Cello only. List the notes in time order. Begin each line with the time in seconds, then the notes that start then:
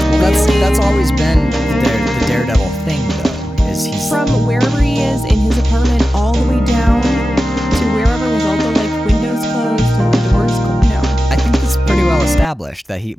Already playing: D#4
0.49 C4
1.19 A#3
2.57 G3
6.34 G3
6.69 A#3
7.38 C4
8.08 D#4
11.88 F4
12.23 D4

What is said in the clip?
well. That's Really? that's always been the the Daredevil thing, though. Is he's from wherever he is in his apartment all the way down to wherever with all the like windows closed and all the doors closed. No. I think that's pretty well established that he.